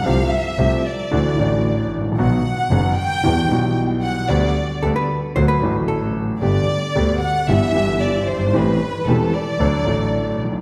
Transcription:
<<
  \new Staff \with { instrumentName = "Violin section" } { \time 4/4 \key g \major \tempo 4 = 113 f''8 e''4 d''2 r8 | fis''4. g''4. r8 fis''8 | d''4 r2. | d''4. fis''8 e''4 d''8 c''8 |
b'4 a'8 d''2 r8 | }
  \new Staff \with { instrumentName = "Hollow-body jazz guitar" } { \time 4/4 \key g \major r1 | r1 | r4 a'16 b'8. c''16 b'8. a'8. r16 | r1 |
r1 | }
  \new Staff \with { instrumentName = "Grand piano" } { \clef bass \time 4/4 \key g \major << { <c, c f a c' g'>8 r8 <c, c f a c' g'>8 r8 <d, d e a d' fis'>8 <a,, a, e a d' fis'>4. | <b,, b, dis fis b fis'>8 r8 <fis,, fis, dis fis b fis'>8 r8 <e, e g b fis'>8 <b,, b, e g b fis'>4. | <d, d g b g'>8 r8 <d, d g b g'>8 r8 <d, d fis a fis'>8 <a,, a, d fis a fis'>4. | <g,, g, d g b g'>8 r8 <d, d g b g'>8 r8 <g,, g, e g b g'>8 <g,, g, e g b g'>4. |
<a,, a, e a c' g'>8 r8 <e,, e, e a c' g'>8 r8 <d, d fis a d' a'>8 <a,, a, fis a d' a'>4. | } \\ { r2. r8 r32 aes,,32 a,,32 bes,,32 | r1 | r1 | r2. r8 r32 fis,,32 g,,32 aes,,32 |
r2. r8 r32 bes,,32 b,,32 r32 | } >> }
  \new Staff \with { instrumentName = "Double bass" } { \clef bass \time 4/4 \key g \major c,8 r8 c,8 r8 d,8 a,,4 a,,8 | b,,8 r8 fis,,8 r8 e,8 b,,4. | d,8 r8 d,8 r8 d,8 a,,4. | g,,8 r8 d,8 r8 g,,8 g,,4 g,,8 |
a,,8 r8 e,,8 r8 d,8 a,,4 b,,8 | }
>>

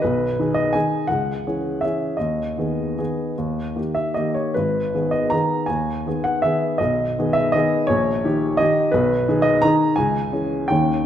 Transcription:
<<
  \new Staff \with { instrumentName = "Upright piano" } { \time 3/4 \key gis \minor \tempo 4 = 163 b'4. dis''8 gis''4 | fis''2 e''4 | dis''2.~ | dis''4. e''8 dis''8 cis''8 |
b'4. dis''8 ais''4 | gis''4. fis''8 e''4 | dis''4. e''8 dis''4 | cis''2 dis''4 |
b'4. dis''8 ais''4 | gis''2 g''4 | }
  \new Staff \with { instrumentName = "Upright piano" } { \time 3/4 \key gis \minor b,,4 <dis dis' gis'>4 <dis dis' gis'>4 | cis,4 <e cis' gis'>4 <e cis' gis'>4 | dis,4 <dis b gis'>4 <dis b gis'>4 | dis,4 <dis ais g'>4 <dis ais g'>4 |
gis,,4 <dis b gis'>4 <dis b gis'>4 | dis,4 <dis b gis'>4 <dis b gis'>4 | b,,4 <dis b gis'>4 <dis b gis'>4 | ais,,4 <dis dis' g'>4 <dis dis' g'>4 |
b,,4 <dis dis' gis'>4 <dis dis' gis'>4 | cis,4 <e cis' gis'>4 <dis, dis cis' dis'>4 | }
>>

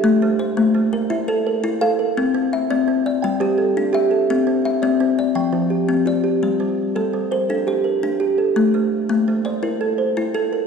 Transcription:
<<
  \new Staff \with { instrumentName = "Kalimba" } { \time 12/8 \key g \dorian \tempo 4. = 113 << { a'4 r8 bes4. e''4 bes'4. bes'8~ | bes'4 r8 d''4. g''8 g'8 a'4. a'8~ | a'4 r8 d''4. g''8 f'8 g'4. g'8~ | g'4 r8 a'4 c''8 a'4 bes'4. a'8~ |
a'4 r8 bes4 d''8 bes'4 c''4. bes'8 | } \\ { r8 a4 r8 a4 r8 a'4 r8 a'4 | r8 c'4 r8 c'4 r8 g4 r8 g'4 | r8 c'4 r8 c'4 r8 f4 r8 f'4 | r8 g4 r8 g4 r8 g'4 r8 g'4 |
r8 a4 r8 a4 r8 a'4 r8 a'4 | } >> }
  \new Staff \with { instrumentName = "Kalimba" } { \time 12/8 \key g \dorian << { e''8 r8 c''4. bes'4 a'4. f''4~ | f''8 r8 e''4. d''4 g'4. e''4~ | e''8 r8 e''4. d''4 r4. d''4~ | d''8 r2 bes'4 c''4. r4 |
r2 r8 c''4. r4 a'4 | } \\ { a4 r8 a4 r8 e'4 r8 e'4 r8 | c'4 r8 c'4 r8 g4 r8 d'4 r8 | c'4 r8 c'4 r8 f4 r8 c'4 r8 | g4 r8 g4 r8 d'4 r8 d'4 r8 |
a4 r8 a4 r8 e'4 r8 e'4 r8 | } >> }
>>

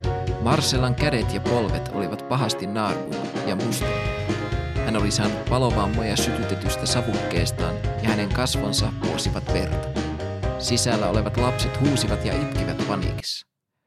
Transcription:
<<
  \new Staff \with { instrumentName = "Upright piano" } { \time 4/4 \key dis \minor \tempo 4 = 127 << { r1 | r1 | \key aes \major r1 | r1 |
r4 bes''8 <c'' aes''>4 <fes'' des'''>8 <des'' bes''>8 <c'' aes''>8~ | <c'' aes''>8 r2. r8 | r1 | } \\ { <fis' ais' cis''>8 <fis' ais' cis''>8 <fis' ais' cis''>8 <fis' ais' dis''>8 <fis' b' d''>8 <fis' b' cis''>8 <fis' b' d''>8 <fis' b' d''>8 | <eis' gis' cis''>8 <eis' gis' cis''>8 <eis' gis' cis''>8 <eis' gis' cis''>8 <cis' dis' g' ais' dis''>8 <cis' dis' g' ais' eis''>8 <cis' dis' g' ais' eis''>8 <cis' dis' g' ais' dis''>8 | <aes' c'' ees''>8 <aes' c'' ees''>8 <aes' c'' ees''>8 <aes' c'' f''>8 <aes' des'' fes''>8 <aes' des'' fes''>8 <aes' des'' fes''>8 <aes' des'' fes''>8 | <g' bes' ees''>8 <g' bes' f''>8 <g' bes' c''>8 <g' bes' ees''>8 <g' c'' ees''>8 <g' c'' ees''>8 <g' c'' f''>8 <g' c'' ees''>8 |
<aes' c'' ees''>8 <aes' c'' f''>8 r4 <aes' des'' fes''>8 r4. | <g' bes' ees''>8 <g' bes' ees''>8 <g' bes' ees''>8 <g' bes' ees''>8 <g' c'' ees''>8 <g' c'' ees''>8 <g' c'' ees''>8 <g' c'' ees''>8 | <aes' c'' ees''>8 <aes' c'' ees''>8 <aes' c'' ees''>8 <aes' c'' ees''>8 <aes' des'' fes''>8 <aes' des'' fes''>8 <aes' des'' fes''>8 <aes' des'' fes''>8 | } >> }
  \new Staff \with { instrumentName = "Upright piano" } { \clef bass \time 4/4 \key dis \minor r2 b,4. r8 | cis4. r8 dis4. r8 | \key aes \major aes,4. r8 des4. r8 | ees4. r8 c4. r8 |
aes,4. r8 des4. r8 | ees4. r8 c4. r8 | aes,4. r8 des4. r8 | }
  \new Staff \with { instrumentName = "Clean electric guitar" } { \time 4/4 \key dis \minor r4 <cis' fis' ais'>8 r4. <d' fis' b'>8 r8 | r4 <eis' gis' cis''>8 r4. <dis' g' cis''>8 r8 | \key aes \major r4 <ees' aes' c''>8 r4. <fes' aes' des''>8 r8 | r4 <bes ees' g'>8 r4. <ees' g' c''>8 r8 |
r4 <ees' aes' c''>8 r4. <fes' aes' des''>8 r8 | r4 <bes ees' g'>8 r4. <ees' g' c''>8 r8 | r4 <ees' aes' c''>8 r4. <fes' aes' des''>8 r8 | }
  \new Staff \with { instrumentName = "Saxophone section" } { \time 4/4 \key dis \minor r1 | r1 | \key aes \major <c' ees' aes'>4 <aes c' f'>4 <aes c' ees'>8 <aes des' fes'>4 r8 | <bes ees' g'>4 <g bes f'>4 <g c' ees'>8 <g c' f'>4 r8 |
r1 | r1 | <c' ees' aes'>4 <aes c' f'>4 <aes c' ees'>8 <aes des' fes'>4 r8 | }
  \new Staff \with { instrumentName = "Tonewheel organ" } { \time 4/4 \key dis \minor cis'2 d'2 | cis'1 | \key aes \major r1 | r1 |
r1 | r1 | c'2 des'2 | }
  \new Staff \with { instrumentName = "Tonewheel organ" } { \time 4/4 \key dis \minor << { <fis fis'>1 | <eis eis'>2 <g dis'>2 | \key aes \major r1 | r1 |
r1 | r1 | <ees ees'>2 <fes fes'>2 | } \\ { ais2 b2 | gis2 ais2 | r1 | r1 |
r1 | r1 | aes2 aes2 | } >> }
  \new Staff \with { instrumentName = "Picked electric bass" } { \clef bass \time 4/4 \key dis \minor fis,,8. eis,,16 fis,,8 cis,8 b,,8 fis,,4 bis,,8 | r1 | \key aes \major aes,,8. g,,16 aes,,8 ees,8 des,16 r16 aes,,4 d,8 | ees,8. des,16 ees,8 g,8 c,8 g,,4 g,,8 |
aes,,8. g,,16 aes,,8 ees,8 des8 aes,,4 d,8 | ees,8. des,16 ees,8 g,8 c,8 g,,8 r16 bes,,16 ges,,16 g,,16 | aes,,8. g,,16 aes,,8 ees,8 des8 aes,,8 des8 aes,,8 | }
  \new DrumStaff \with { instrumentName = "Drums" } \drummode { \time 4/4 <bd cymr>8 <bd cymr>8 <cymr sn>8 <bd cymr>8 <bd cymr>8 <bd cymr>8 <cymr sn>8 <bd cymr>8 | r4 r4 sn8 sn16 sn16 sn8 sn16 sn16 | <cymc bd>8 <bd cymr>16 sn16 <cymr sn>8 <bd cymr>8 <bd cymr>8 <bd cymr>8 <cymr sn>8 <bd cymr>8 | <bd cymr>8 <bd cymr>8 <cymr sn>8 cymr8 <bd cymr>8 <cymr sn>8 <cymr sn>8 <bd cymr>8 |
<bd cymr>8 <bd cymr>16 sn16 <cymr sn>8 <bd cymr>8 <bd cymr>8 <bd cymr sn>8 <cymr sn>8 <hho bd cymr>8 | <hhp bd cymr>8 <bd cymr>8 <cymr sn>8 cymr8 <bd cymr>8 cymr8 <cymr sn>8 <bd cymr>8 | <bd cymr>8 <bd cymr>8 <cymr sn>8 <bd cymr>8 <bd cymr>8 <bd cymr sn>8 <cymr sn>8 <bd cymr>8 | }
>>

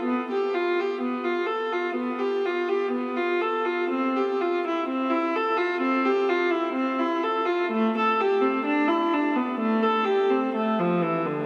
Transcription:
\new Staff \with { instrumentName = "Viola" } { \time 4/4 \key c \major \tempo 4 = 63 b16 g'16 f'16 g'16 b16 f'16 a'16 f'16 b16 g'16 f'16 g'16 b16 f'16 a'16 f'16 | c'16 g'16 f'16 e'16 c'16 e'16 a'16 f'16 c'16 g'16 f'16 e'16 c'16 e'16 a'16 f'16 | a16 a'16 g'16 c'16 d'16 e'16 d'16 b16 a16 a'16 g'16 c'16 a16 f16 e16 d16 | }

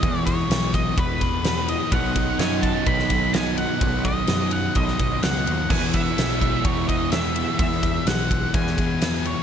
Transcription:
<<
  \new Staff \with { instrumentName = "Lead electric guitar" } { \time 4/4 \key e \major \tempo 4 = 127 dis''8 cis''4 dis''8 b'4. dis''8 | fis''4 gis''8 a''8 b''4 gis''8 fis''8~ | fis''8 dis''4 fis''8 dis''4 fis''4 | gis''8 e''4. cis''8 dis''8 e''4 |
e''4 fis''4 gis''4. cis''8 | }
  \new Staff \with { instrumentName = "Overdriven electric guitar" } { \clef bass \time 4/4 \key e \major <e gis b e'>1 | <b, dis fis b dis'>1~ | <b, dis fis b dis'>1 | <e gis b e'>1~ |
<e gis b e'>1 | }
  \new Staff \with { instrumentName = "Distorted electric guitar" } { \clef bass \time 4/4 \key e \major <e, b, e>4 <e, b, e>4. <b, e>8 <e, b, e>8 <b, e>8 | <b, fis b>4 <b, fis b>4. <fis b>8 <b, fis b>8 <fis b>8 | <b, fis b>4 <b, fis b>4. <fis b>8 <b, fis b>8 <fis b>8 | <e, b, e>4 <e, b, e>4. <b, e>8 <e, b, e>8 <b, e>8 |
<e, b, e>4 <e, b, e>4. <b, e>8 <e, b, e>8 <b, e>8 | }
  \new Staff \with { instrumentName = "Picked electric bass" } { \clef bass \time 4/4 \key e \major e,4 b,,4 e,2 | b,,4 fis,4 b,,2 | b,,4 fis,4 b,,8 b,,8 cis,8 dis,8 | e,4 b,,4 e,2 |
e,4 b,,4 e,2 | }
  \new DrumStaff \with { instrumentName = "Drums" } \drummode { \time 4/4 <bd cymr>8 <bd cymr>8 <cymr sn>8 <bd cymr>8 <bd cymr>8 <bd cymr>8 <cymr sn>8 cymr8 | <bd cymr>8 <bd cymr>8 <cymr sn>8 <bd cymr>8 <bd cymr>16 sn16 <bd cymr>8 <cymr sn>8 cymr8 | <bd cymr>8 <bd cymr>8 <cymr sn>8 cymr8 <bd cymr>16 sn16 <bd cymr>8 <cymr sn>8 cymr8 | <cymc bd>8 <bd cymr>8 <cymr sn>8 <bd cymr>8 <bd cymr>8 <bd cymr>8 <cymr sn>8 cymr8 |
<bd cymr>8 <bd cymr>8 <cymr sn>8 <bd cymr>8 <bd cymr>16 sn16 <bd cymr>8 <cymr sn>8 cymr8 | }
>>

